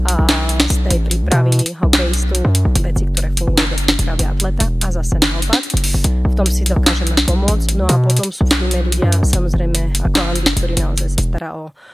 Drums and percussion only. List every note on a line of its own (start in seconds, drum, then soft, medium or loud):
0.08 closed hi-hat medium
0.29 snare loud
0.29 clap medium
0.29 closed hi-hat medium
0.49 closed hi-hat medium
0.60 snare medium
0.70 closed hi-hat medium
0.90 closed hi-hat medium
1.11 closed hi-hat medium
1.32 closed hi-hat medium
1.52 closed hi-hat medium
1.59 closed hi-hat medium
1.66 closed hi-hat medium
1.93 snare loud
1.93 clap medium
1.93 closed hi-hat medium
2.13 closed hi-hat medium
2.35 closed hi-hat medium
2.55 closed hi-hat medium
2.75 closed hi-hat medium
3.17 closed hi-hat medium
3.37 closed hi-hat medium
3.57 snare loud
3.57 clap medium
3.57 closed hi-hat medium
3.78 closed hi-hat medium
3.88 snare medium
3.99 closed hi-hat medium
4.19 closed hi-hat medium
4.40 closed hi-hat medium
4.60 closed hi-hat medium
4.81 closed hi-hat medium
5.22 snare loud
5.22 clap medium
5.22 closed hi-hat medium
5.42 closed hi-hat medium
5.53 snare medium
5.63 closed hi-hat soft
5.70 closed hi-hat medium
5.77 closed hi-hat medium
5.84 open hi-hat medium
6.04 closed hi-hat medium
6.46 closed hi-hat medium
6.66 closed hi-hat medium
6.86 snare loud
6.86 clap medium
6.86 closed hi-hat medium
7.07 closed hi-hat medium
7.17 snare medium
7.28 closed hi-hat medium
7.48 closed hi-hat medium
7.69 closed hi-hat medium
7.89 closed hi-hat medium
8.10 closed hi-hat medium
8.17 closed hi-hat medium
8.23 closed hi-hat medium
8.51 snare loud
8.51 clap medium
8.51 closed hi-hat medium
8.71 closed hi-hat medium
8.92 closed hi-hat medium
9.12 closed hi-hat medium
9.33 closed hi-hat medium
9.75 closed hi-hat medium
9.95 closed hi-hat medium
10.15 snare loud
10.15 clap medium
10.15 closed hi-hat medium
10.35 closed hi-hat medium
10.46 snare medium
10.57 closed hi-hat medium
10.77 closed hi-hat medium
10.98 closed hi-hat medium
11.18 closed hi-hat medium